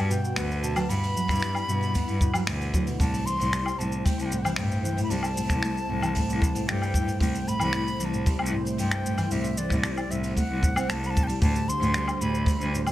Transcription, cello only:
0.36 0.72 D2 medium
0.89 1.00 G2 medium
1.28 1.64 G2 medium
1.68 2.03 G2 medium
2.08 2.18 G2 medium
2.47 2.82 D2 medium
3.00 3.10 C2 medium
3.39 3.74 C2 loud
3.79 4.14 C2 medium
4.18 4.29 C2 medium
4.58 4.93 G2 medium
5.10 5.21 C2 medium
5.49 5.85 C2 medium
5.89 6.24 C2 medium
6.29 6.39 C2 medium
6.68 7.03 G2 medium
7.20 7.31 C2 medium
7.60 7.95 C2 loud
8.00 8.35 C2 medium
8.39 8.50 C2 loud
8.79 9.14 G2 medium
9.31 9.42 C2 loud
9.70 10.06 C2 loud
10.10 10.45 C2 medium
10.50 10.60 C2 loud
10.89 11.24 C2 medium
11.42 11.52 D2 loud
11.81 12.16 D2 loud
12.20 12.56 D2 medium
12.60 12.70 D2 loud

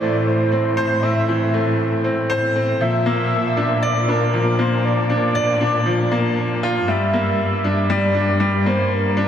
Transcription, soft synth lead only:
0.00 0.28 D5 loud
0.27 0.76 C5 medium
0.76 1.04 C5 medium
1.02 1.53 E5 loud
2.80 3.85 E5 loud
3.83 4.10 D5 loud
4.09 4.60 A#4 loud
4.59 4.84 C5 medium
4.85 6.58 D5 loud
6.88 7.92 E5 loud
7.91 8.69 D5 loud
8.67 8.94 C5 medium
8.93 9.27 A#4 loud

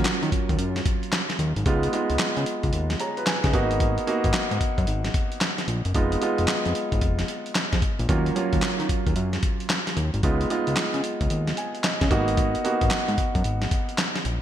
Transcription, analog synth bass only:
0.05 0.12 D#3 soft
0.23 0.31 D#3 medium
0.49 0.57 D#2 loud
0.59 0.81 F#2 loud
1.39 1.54 D#2 medium
1.56 1.64 G#1 loud
1.66 1.88 C#2 loud
2.10 2.18 C#2 medium
2.20 2.27 C#3 soft
2.37 2.45 C#3 medium
2.64 2.72 C#2 medium
2.73 2.96 D#2 medium
3.44 3.52 C#3 medium
3.53 3.99 G#1 loud
4.24 4.32 G#1 loud
4.34 4.41 G#2 medium
4.51 4.59 G#2 loud
4.78 4.86 F#2 medium
4.88 5.10 G#1 medium
5.68 5.82 A#1 medium
5.85 5.93 F#1 medium
5.95 6.17 F1 loud
6.39 6.47 F1 medium
6.49 6.55 F2 medium
6.66 6.74 F2 medium
6.92 7.00 G#1 medium
7.02 7.24 F1 medium
7.73 7.81 F2 medium
7.99 8.07 A#1 medium
8.09 8.31 D#2 loud
8.53 8.61 D#2 medium
8.63 8.69 D#3 soft
8.80 8.88 D#3 medium
9.06 9.15 D#2 medium
9.16 9.39 F#2 loud
9.97 10.11 D#2 loud
10.14 10.22 G#1 medium
10.23 10.46 C#2 loud
10.67 10.75 C#2 medium
10.77 10.84 C#3 soft
10.94 11.02 C#3 medium
11.21 11.29 C#2 medium
11.31 11.53 D#2 medium
12.01 12.09 C#3 medium
12.11 12.56 G#1 loud
12.81 12.89 G#1 medium
12.92 12.98 G#2 medium
13.09 13.16 G#2 loud
13.35 13.43 F#2 loud
13.45 13.67 G#1 medium
14.25 14.39 A#1 medium

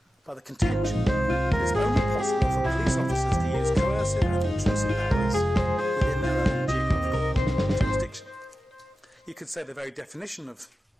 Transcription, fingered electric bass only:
0.62 0.91 G#1 medium
0.95 1.05 A#1 medium
1.07 1.26 C2 medium
1.30 1.49 C2 medium
1.52 1.71 D#2 medium
1.75 2.13 G#1 medium
2.42 2.61 C2 medium
2.64 2.84 C2 medium
2.86 3.06 C3 medium
3.09 3.28 C2 medium
3.31 3.51 E2 medium
3.54 3.73 C2 medium
3.77 3.96 C2 medium
3.99 4.18 G1 medium
4.22 4.50 F1 medium
4.55 4.65 G1 medium
4.66 4.85 G#1 medium
4.89 5.08 G#1 medium
5.11 5.30 C2 medium
5.34 5.72 F1 medium
6.01 6.20 C2 medium
6.23 6.42 C2 medium
6.46 6.65 C3 medium
6.68 6.87 C2 medium
6.91 7.10 D#2 medium
7.13 7.32 C2 medium
7.36 7.55 C2 medium
7.58 7.77 G1 medium
7.81 8.02 G#1 medium

